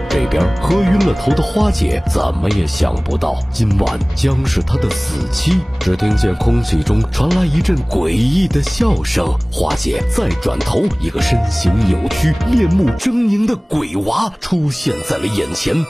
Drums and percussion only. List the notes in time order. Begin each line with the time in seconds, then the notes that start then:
0.10 snare, closed hi-hat
0.40 kick, closed hi-hat
0.56 closed hi-hat
0.71 snare, closed hi-hat
1.01 snare, closed hi-hat
1.16 closed hi-hat
1.31 kick, closed hi-hat
1.61 kick, closed hi-hat
1.91 closed hi-hat
2.07 kick
2.21 closed hi-hat
2.51 snare, closed hi-hat
2.81 kick, closed hi-hat
2.97 closed hi-hat
3.11 closed hi-hat
3.41 closed hi-hat
3.71 kick, closed hi-hat
3.87 snare
4.01 kick, closed hi-hat
4.31 closed hi-hat
4.47 kick
4.61 closed hi-hat
4.91 snare, closed hi-hat
5.21 kick, closed hi-hat
5.37 closed hi-hat
5.51 snare, closed hi-hat
5.81 snare, closed hi-hat
6.11 kick, closed hi-hat
6.41 kick, closed hi-hat
6.71 closed hi-hat
6.87 kick
7.01 closed hi-hat
7.31 snare, closed hi-hat
7.61 kick, closed hi-hat
7.77 closed hi-hat
7.91 closed hi-hat
8.21 closed hi-hat
8.51 kick, closed hi-hat
8.67 snare
8.81 kick, closed hi-hat
8.97 closed hi-hat
9.11 closed hi-hat
9.27 kick
9.41 closed hi-hat
9.57 closed hi-hat
9.71 snare, closed hi-hat
10.00 kick, closed hi-hat
10.17 closed hi-hat
10.31 snare, closed hi-hat
10.61 snare, closed hi-hat
10.77 closed hi-hat
10.91 kick, closed hi-hat
11.21 kick, closed hi-hat
11.51 closed hi-hat
11.67 kick
11.81 closed hi-hat
12.11 snare, closed hi-hat
12.41 kick, closed hi-hat
12.57 closed hi-hat
12.71 closed hi-hat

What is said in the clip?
这边喝晕了头的花姐怎么也想不到，今晚将是她的死期。只听见空气中传来一阵诡异的笑声。花姐再转头，一个身形扭曲、面目狰狞的鬼娃出现在了眼前。